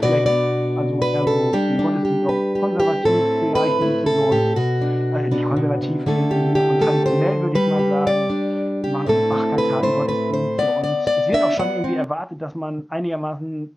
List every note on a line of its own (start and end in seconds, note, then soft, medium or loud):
0.02 1.50 B2 medium
0.02 0.27 B3 medium
0.02 1.51 D4 medium
0.02 1.51 F#4 medium
0.02 0.25 D5 loud
0.26 1.53 B3 medium
0.26 1.01 D5 loud
1.02 1.26 B4 loud
1.27 1.53 A4 loud
1.53 3.05 G3 medium
1.53 1.78 D4 medium
1.53 2.04 G4 medium
1.79 3.03 D4 medium
2.05 2.54 G4 medium
2.29 3.02 B4 soft
2.55 2.78 G4 medium
2.80 3.05 G4 medium
3.05 4.30 A2 medium
3.05 3.80 A3 soft
3.05 4.57 C4 soft
3.05 3.81 E4 soft
3.05 3.55 A4 medium
3.55 4.06 B4 loud
3.81 4.53 A3 medium
3.81 4.32 E4 soft
4.06 4.56 A4 medium
4.31 4.56 A2 medium
4.31 4.56 G4 medium
4.56 5.55 B2 medium
4.56 6.06 F#4 medium
4.82 5.32 D4 soft
5.31 6.03 B3 medium
5.31 6.07 D4 soft
5.56 5.81 B2 medium
5.82 6.06 C3 medium
6.06 7.55 D3 medium
6.06 6.80 A3 medium
6.06 7.53 E4 soft
6.06 6.80 A4 medium
6.31 6.54 G4 medium
6.55 7.30 G4 medium
6.81 7.52 A3 medium
6.81 7.05 A4 medium
7.06 7.55 C5 medium
7.55 9.06 G3 medium
7.55 8.05 B4 loud
7.79 8.81 G4 soft
8.07 9.07 D5 loud
8.30 9.03 D4 medium
8.84 9.08 G4 medium
9.06 10.58 A2 medium
9.06 9.81 A3 soft
9.06 9.31 C4 soft
9.06 10.58 E4 soft
9.06 9.58 A4 medium
9.32 10.58 C4 soft
9.58 9.83 B4 medium
9.83 10.55 A3 medium
9.83 10.08 C5 medium
10.09 10.33 B4 medium
10.34 10.59 C5 medium
10.58 11.56 B3 medium
10.58 10.82 D5 loud
10.84 11.06 D5 loud
11.07 11.83 D5 loud
11.33 11.57 D4 medium
11.33 11.59 E5 loud
11.57 11.83 B3 medium
11.57 12.04 F#5 medium
11.84 12.04 C4 medium